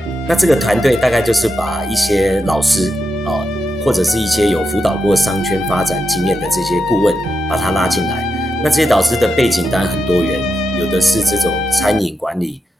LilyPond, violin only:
\new Staff \with { instrumentName = "Violin" } { \time 3/4 \key c \dorian \tempo 4 = 75 f''2 g''4 | d''2 fis''4 | g''2 bes''4 | g''2 f''4 |
ees''2 g''4 | }